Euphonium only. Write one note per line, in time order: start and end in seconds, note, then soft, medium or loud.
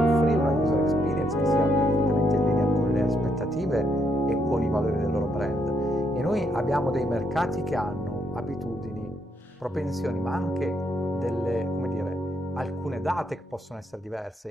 0.00 0.39 A#3 loud
0.38 0.58 C#4 medium
0.57 1.06 D#4 loud
1.33 2.09 C#4 medium
2.08 3.21 B3 medium
3.59 4.84 C#4 medium
4.82 5.26 A#3 medium
5.26 6.21 F3 medium
6.24 7.33 F3 medium
7.31 8.45 F#3 soft
9.68 13.13 F#3 medium